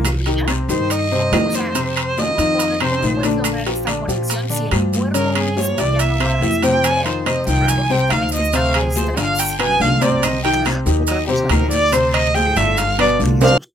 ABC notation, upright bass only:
X:1
M:4/4
L:1/8
Q:1/4=142
K:Cm
V:1 name="Upright bass" clef=bass
C,,3 G,,3 F,,2- | F,,3 F,,3 B,,,2- | B,,,3 B,,3 G,,2- | G,,3 C,,3 F,,2- |
F,,3 C,,3 D,,2- | D,,3 G,,,3 C,,2- | C,,3 E,,3 D,,2- | D,,3 G,,,3 C,,2 |]